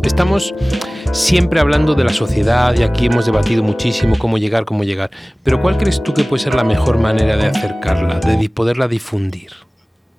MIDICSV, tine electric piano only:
0, 0, Header, 1, 2, 480
1, 0, Start_track
1, 0, Tempo, 681818
1, 23, Time_signature, 4, 2, 24, 8
1, 5923, End_track
2, 0, Start_track
2, 0, Title_t, "Tine electric piano"
2, 0, Program_c, 0, 4
2, 0, Control_c, 0, 64, 127
2, 22, Note_on_c, 0, 57, 90
2, 25, Note_on_c, 0, 62, 76
2, 29, Note_on_c, 0, 64, 71
2, 30, Control_c, 0, 64, 0
2, 32, Note_on_c, 0, 65, 82
2, 35, Note_on_c, 0, 72, 97
2, 142, Control_c, 0, 64, 127
2, 697, Note_off_c, 0, 57, 0
2, 698, Note_off_c, 0, 62, 0
2, 700, Note_off_c, 0, 64, 0
2, 702, Note_off_c, 0, 65, 0
2, 703, Note_off_c, 0, 72, 0
2, 746, Note_on_c, 0, 57, 80
2, 747, Note_on_c, 0, 62, 77
2, 750, Note_on_c, 0, 64, 79
2, 755, Note_on_c, 0, 65, 67
2, 760, Note_on_c, 0, 71, 86
2, 1194, Note_off_c, 0, 57, 0
2, 1194, Note_off_c, 0, 62, 0
2, 1196, Note_off_c, 0, 64, 0
2, 1198, Note_off_c, 0, 65, 0
2, 1201, Note_off_c, 0, 71, 0
2, 1221, Note_on_c, 0, 57, 67
2, 1225, Note_on_c, 0, 62, 63
2, 1230, Note_on_c, 0, 64, 59
2, 1232, Note_on_c, 0, 65, 60
2, 1236, Note_on_c, 0, 71, 63
2, 1282, Note_on_c, 0, 72, 82
2, 1287, Note_off_c, 0, 71, 0
2, 1896, Note_off_c, 0, 57, 0
2, 1898, Note_off_c, 0, 62, 0
2, 1901, Note_off_c, 0, 64, 0
2, 1902, Note_off_c, 0, 65, 0
2, 1927, Note_off_c, 0, 72, 0
2, 1941, Note_on_c, 0, 57, 95
2, 1945, Note_on_c, 0, 60, 73
2, 1948, Note_on_c, 0, 64, 82
2, 1951, Note_on_c, 0, 67, 78
2, 1952, Control_c, 0, 64, 0
2, 1956, Note_on_c, 0, 71, 100
2, 2056, Control_c, 0, 64, 127
2, 2294, Note_off_c, 0, 57, 0
2, 2296, Note_off_c, 0, 60, 0
2, 2298, Note_off_c, 0, 64, 0
2, 2299, Note_off_c, 0, 67, 0
2, 2301, Note_off_c, 0, 71, 0
2, 2336, Note_on_c, 0, 57, 79
2, 2338, Note_on_c, 0, 60, 73
2, 2342, Note_on_c, 0, 64, 76
2, 2345, Note_on_c, 0, 67, 72
2, 2349, Note_on_c, 0, 71, 80
2, 2903, Note_off_c, 0, 57, 0
2, 2905, Note_off_c, 0, 60, 0
2, 2907, Note_off_c, 0, 64, 0
2, 2908, Note_off_c, 0, 67, 0
2, 2910, Note_off_c, 0, 71, 0
2, 2912, Control_c, 0, 64, 0
2, 3863, Note_on_c, 0, 56, 105
2, 3867, Note_on_c, 0, 63, 92
2, 3870, Note_on_c, 0, 64, 92
2, 3874, Note_on_c, 0, 66, 90
2, 3877, Note_on_c, 0, 71, 114
2, 4013, Control_c, 0, 64, 127
2, 4537, Note_off_c, 0, 56, 0
2, 4539, Note_off_c, 0, 63, 0
2, 4541, Note_off_c, 0, 64, 0
2, 4542, Note_off_c, 0, 66, 0
2, 4544, Note_off_c, 0, 71, 0
2, 4582, Note_on_c, 0, 56, 66
2, 4586, Note_on_c, 0, 63, 73
2, 4589, Note_on_c, 0, 64, 73
2, 4593, Note_on_c, 0, 66, 67
2, 4597, Note_on_c, 0, 71, 75
2, 4721, Note_off_c, 0, 56, 0
2, 4723, Note_off_c, 0, 63, 0
2, 4724, Note_off_c, 0, 64, 0
2, 4726, Note_off_c, 0, 66, 0
2, 4728, Note_off_c, 0, 71, 0
2, 4734, Note_on_c, 0, 56, 72
2, 4737, Note_on_c, 0, 63, 67
2, 4741, Note_on_c, 0, 64, 62
2, 4745, Note_on_c, 0, 66, 58
2, 4748, Note_on_c, 0, 73, 74
2, 5040, Note_off_c, 0, 56, 0
2, 5042, Note_off_c, 0, 63, 0
2, 5043, Note_off_c, 0, 64, 0
2, 5045, Note_off_c, 0, 66, 0
2, 5047, Note_off_c, 0, 73, 0
2, 5063, Note_on_c, 0, 56, 72
2, 5069, Note_on_c, 0, 63, 59
2, 5071, Note_on_c, 0, 64, 69
2, 5075, Note_on_c, 0, 66, 62
2, 5079, Note_on_c, 0, 68, 78
2, 5542, Note_off_c, 0, 64, 0
2, 5542, Note_on_c, 0, 57, 83
2, 5543, Note_off_c, 0, 56, 0
2, 5544, Note_on_c, 0, 62, 78
2, 5546, Note_off_c, 0, 63, 0
2, 5549, Note_off_c, 0, 66, 0
2, 5550, Note_on_c, 0, 64, 79
2, 5551, Note_off_c, 0, 68, 0
2, 5551, Control_c, 0, 64, 0
2, 5552, Note_on_c, 0, 67, 77
2, 5556, Note_on_c, 0, 71, 90
2, 5687, Control_c, 0, 64, 127
2, 5923, Note_off_c, 0, 57, 0
2, 5923, Note_off_c, 0, 62, 0
2, 5923, Note_off_c, 0, 64, 0
2, 5923, Note_off_c, 0, 67, 0
2, 5923, Note_off_c, 0, 71, 0
2, 5923, End_track
0, 0, End_of_file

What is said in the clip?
Estamos siempre hablando de la sociedad y aquí hemos debatido muchísimo cómo llegar, cómo llegar. Pero ¿cuál crees tú que puede ser la mejor manera de acercarla, de poderla difundir?